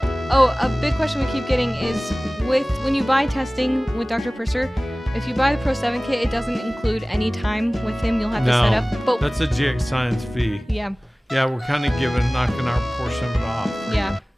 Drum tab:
CC |----------------|----------------|----------------|----------------|
RD |x-xxx-x-x-x-----|----------------|----------------|----------------|
HH |----------------|x-xxx-x-x-x-x-xx|x-xxx-x-x-x-x-xx|x-xxx-x-x-x-x-xx|
SD |----o----o--oooo|----o-------o---|----o-------oo--|----o-------oo--|
BD |o-o---o-o-o-----|o-o---o---o---o-|o-o---o---o---o-|o-o---o---o---o-|

CC |--------x-------|x---------------|
RD |----------------|--xxx-x-x-x-x-xx|
HH |x-x-x-x---------|----------------|
SD |----o-----------|----o----o--oo--|
BD |o-o---o-o-------|o-o---o---o---o-|